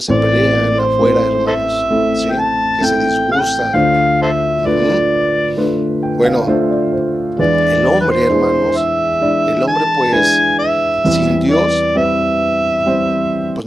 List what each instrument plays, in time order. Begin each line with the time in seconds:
0.08 grand piano A1 A2 A3 C4 E4 C5, harmonica D5
0.79 harmonica C5
1.00 grand piano A3 C4 E4 C5
1.47 harmonica A4 C5 E5
1.90 grand piano A3 C4 E4 A4
2.31 harmonica G5
2.39 harmonica A5
2.81 grand piano A3 C4 E4 A4
2.85 harmonica G5
3.32 harmonica G5
3.74 grand piano D2 D3 A3 D4 F4 C5, harmonica F5
4.22 harmonica A4 C5 E5
4.65 grand piano A3 D4 F4 B4, harmonica D5
5.57 grand piano A3 D4 F4 B4
6.03 grand piano G5
6.25 grand piano F5
6.47 grand piano A3 D4 F4 C5 E5
6.71 grand piano D5
6.93 grand piano C5
7.38 grand piano E2 E3 G#3 D4 E4 B4, harmonica D5
8.01 harmonica B4
8.10 harmonica C5
8.29 grand piano G#3 D4 E4 G#4
8.77 harmonica E5
9.21 grand piano G#3 D4 E4 D5
9.68 harmonica A5
10.12 grand piano G#3 D4 E4 B4, harmonica G#5
10.59 harmonica E5
11.04 grand piano E2 E3 G3 C4 E4 B4
11.51 harmonica D5
11.95 grand piano G3 C4 E4 B4, harmonica E5
12.86 grand piano G3 C4 E4 C5